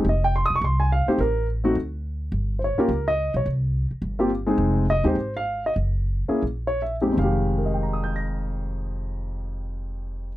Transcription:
0.05 F1
0.09 D#5
0.24 G5
0.36 C6
0.46 D#6
0.50 E1
0.56 C#6
0.61 C2 C6
0.80 G#5
0.92 F5
1.07 A3 C4 D#4 G4 C5, muted upright bass stroke
1.18 A1 A#4
1.64 A3 C4 D#4 F#4
1.75 D2
2.32 G1
2.59 C5
2.64 C#5
2.78 A#3 C#4 F4 G4 A#4, muted upright bass stroke
2.88 C#2
3.08 D#5
3.34 B1 C#5
3.46 C2
3.91 muted upright bass stroke
4.02 G1
4.19 A#3 C4 F4 G4
4.46 G#3 C4 D#4 G#4
4.58 F1
4.90 D#5
5.04 D#2 G#3 C4 D#4 G4 C5
5.15 G#1
5.37 F5
5.66 D#5
5.76 F#1
6.28 A#3 C#4 E4 G#4, muted upright bass stroke
6.43 A#1
6.67 C#5
6.82 E5
7.01 F2 G#3 C4 D#4 G4
7.12 F2 D#3
7.18 F1 G#3 F5
7.24 G4
7.58 A#4
7.66 D#5
7.74 G5
7.83 A#5
7.93 D#6
8.04 G6
8.16 A#6

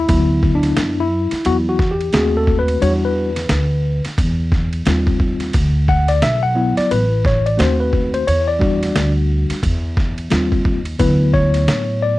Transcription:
0.08 D2 F#3 B3 E4, kick, ride
0.43 kick
0.55 D4
0.63 snare, ride
0.77 F#2, snare, hi-hat pedal, ride
1.00 E4
1.31 muted upright bass stroke, snare, ride
1.45 E2 F#3 B3 E4 F#4, ride
1.69 F#4
1.79 kick, snare
1.91 G4
2.01 ride
2.13 D#2 A3 C4 F#4 G#4, snare, hi-hat pedal, ride
2.37 A4
2.47 kick
2.59 B4
2.68 ride
2.81 E2 G3 D4 F#4 C#5, ride
3.05 B4
3.36 snare, ride
3.49 D2, snare, hi-hat pedal, ride
4.05 muted upright bass stroke, snare, ride
4.18 E2, kick, ride
4.52 kick, snare
4.73 ride
4.86 D#2 G3 C4 F4, snare, hi-hat pedal, ride
5.07 kick
5.20 kick
5.40 snare, ride
5.53 D2, kick, ride
5.88 F#5, kick
6.08 D5, snare, ride
6.22 B1 E5, snare, hi-hat pedal, ride
6.43 F#5
6.55 F#3 B3 E4
6.77 D5, muted upright bass stroke, snare, ride
6.91 A1 B4, ride
7.25 C#5, kick, snare
7.46 D5, ride
7.57 D#2 A3 C4 F#4 C5, snare, hi-hat pedal, ride
7.80 B4
7.93 kick
8.14 C5, ride
8.28 E2 C#5, ride
8.48 D5
8.59 G3 D4 F#4, kick
8.83 snare, ride
8.95 D2, snare, hi-hat pedal, ride
9.50 muted upright bass stroke, snare, ride
9.63 E2, kick, ride
9.97 kick, snare
10.18 ride
10.30 D#2 G3 C4 F4, snare, hi-hat pedal, ride
10.52 kick
10.65 kick
10.85 ride
10.99 D2 F#3 B3 E4 B4, kick, ride
11.33 C#5, kick
11.54 snare, ride
11.68 A2, snare, hi-hat pedal, ride
12.03 D5

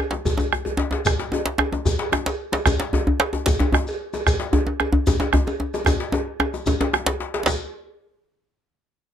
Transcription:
0.11 bombo rim, djembe slap
0.13 djembe slap, djembe tone
0.25 bombo low, cowbell, djembe bass, shekere
0.37 bombo rim, cowbell, djembe tone, djembe bass, shekere
0.53 bombo rim, djembe bass
0.65 cowbell, djembe bass
0.77 bombo rim, djembe slap, djembe tone
0.91 bombo rim, cowbell, djembe slap, djembe tone
1.05 bombo rim, bombo low, cowbell, djembe slap, djembe bass, shekere
1.20 bombo rim, djembe slap
1.32 cowbell, djembe tone
1.46 djembe slap
1.58 bombo rim, cowbell, djembe tone
1.72 djembe slap, djembe tone
1.85 bombo low, cowbell, djembe bass, shekere
1.99 bombo rim, cowbell, djembe slap
2.12 bombo rim, djembe tone
2.26 cowbell, djembe slap, shekere
2.52 bombo rim, cowbell, djembe slap, djembe tone, shekere
2.66 bombo rim, bombo low, cowbell, djembe slap, djembe tone, djembe bass, shekere
2.80 bombo rim, djembe slap
2.93 cowbell, djembe tone, djembe bass
3.07 djembe bass
3.20 bombo rim, cowbell, djembe slap
3.33 djembe tone
3.46 bombo low, cowbell, djembe slap, djembe bass, shekere
3.59 bombo rim, cowbell, djembe slap, djembe bass
3.72 bombo rim, djembe tone, djembe bass
3.87 cowbell, shekere
4.13 bombo rim, cowbell, djembe slap, djembe tone, shekere
4.26 bombo rim, bombo low, cowbell, djembe slap, djembe bass, shekere
4.40 bombo rim, djembe slap
4.53 cowbell, djembe tone, djembe bass
4.67 djembe tone
4.80 bombo rim, cowbell, djembe tone
4.93 djembe slap, djembe bass
5.07 bombo low, cowbell, djembe tone, djembe bass, shekere
5.20 bombo rim, cowbell, djembe slap, djembe tone
5.33 bombo rim, djembe tone, djembe bass
5.47 cowbell, djembe tone, shekere
5.60 djembe tone
5.74 bombo rim, cowbell, djembe slap, djembe tone, shekere
5.86 bombo rim, bombo low, cowbell, djembe tone, djembe bass, shekere
6.00 djembe slap
6.12 cowbell, djembe tone
6.14 djembe tone
6.40 bombo rim, cowbell, djembe tone
6.54 djembe tone, shekere
6.66 bombo low, cowbell, djembe slap, djembe tone, djembe bass, shekere
6.81 cowbell, djembe slap, djembe tone
6.93 bombo rim, djembe tone
7.06 cowbell, djembe slap, djembe bass
7.20 bombo rim, djembe slap
7.34 bombo rim, cowbell, djembe slap
7.46 bombo low, cowbell, djembe slap, djembe bass, shekere

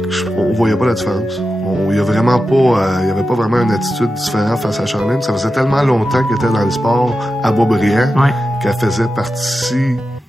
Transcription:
Already playing: F#2 F#3 A4
0.26 F#4 D5
0.62 C#4 C#5
1.01 F#4
1.37 F#3 E5
1.73 D3 D5
2.11 F#3
2.46 F#4 E5
2.83 B4 F#5
3.19 F#4
3.55 F#3 G#5
3.91 D3 F#5
4.27 G#3
4.63 G#4 E5
5.00 B4 E5
5.36 G#4
5.70 G#3
6.04 C#3 B5
6.41 A3 A5
6.76 A4
7.11 C#5 G#5
7.47 A4 F#5
7.83 A3
8.18 B2 G#5
8.54 B3
8.89 B4
9.26 D5
9.62 B4
9.98 B3

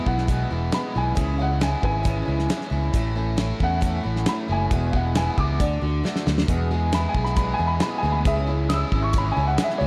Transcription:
Already playing: E2 G#3 E4
0.06 B1 E3 G#3 B3 E4 F#5, kick
0.18 snare
0.27 E2 B2 E3 G#3 B3 E4, kick, closed hi-hat
0.50 E1 E3 G#3 B3 E4
0.72 E3 G#3 B3 E4 B5, snare, closed hi-hat
0.95 B1 E3 G#3 B3 E4 G#5
1.15 C#2 C#3 E3 G#3 C#4 E4, kick, closed hi-hat
1.38 G#3 C#4 E4 F5
1.42 F#5
1.60 E3 G#3 C#4 E4 G#5, snare, closed hi-hat
1.82 G#1 G#3 C#4 E4 B4 G#5, kick
2.03 C#3 E3 G#3 C#4 E4, kick, closed hi-hat
2.25 C#2 E3 G#3 C#4 E4
2.39 snare
2.48 E3 G#3 C#4 E4, snare, closed hi-hat
2.61 snare
2.70 C#2 E3 G#3 C#4 E4
2.93 A1 A2 E3 A3 C#4 E4, kick, closed hi-hat
3.15 A3 C#4 E4
3.37 E3 A3 C#4 E4, snare, closed hi-hat
3.59 E2 A3 C#4 E4, kick
3.63 F#5
3.81 A2 E3 A3 C#4 E4, kick, closed hi-hat
4.03 A1 E3 A3 C#4 E4
4.16 snare
4.26 E3 A3 C#4 E4 B5, snare, closed hi-hat
4.48 F#1 E3 A3 C#4 E4 G#5
4.71 E1 E2 B2 E3 G#3 B3 E4, kick, closed hi-hat
4.91 G#3 B3 E4 F5 F#5, kick
4.96 E3
5.15 E3 G#3 B3 E4 G#5, snare, closed hi-hat
5.38 C#2 E3 G#3 B3 E4 D6, kick
5.60 D2 D3 A3 D4 F#4, kick, closed hi-hat
5.81 D2 D3 A3 D4 F#4
6.04 D3 A3 D4 F#4, snare
6.16 snare
6.26 D2 D3 A3 D4 F#4, snare
6.38 snare
6.48 E2 B2 E3 G#3 B3 G#4, kick, closed hi-hat
6.71 E3 G#3 B3 G#4
6.92 E3 G#3 B3 E4 G#4 B5, snare, closed hi-hat
7.09 G#5
7.14 B1 E3 G#3 B3 G#4, kick
7.24 B5, snare
7.37 E2 B2 E3 G#3 B3 G#4 B5, kick, closed hi-hat
7.54 G#5
7.58 E2 E3 G#3 B3 G#4
7.67 B5
7.80 E3 G#3 B3 G#4 B5, snare, closed hi-hat
7.98 G#5
8.03 D2 E3 G#3 B3 G#4
8.12 B5
8.25 C#2 C#3 E3 G#3 C#4 E4 G#4 E5, kick, closed hi-hat
8.47 G#3 C#4 E4
8.69 E3 G#3 C#4 E4 D#6, snare, closed hi-hat
8.73 E6
8.92 G#1 C#4 E4, kick
8.96 G#3
9.02 C#6
9.13 C#3 E3 C#4, kick, closed hi-hat
9.17 G#3 E4 B5
9.31 G#5
9.36 C#2 E3 G#3 C#4 E4
9.47 F#5
9.58 E3 G#3 C#4, snare, closed hi-hat
9.62 E4 E5
9.70 snare
9.78 C#2 E3 E4 C#5
9.83 C#4

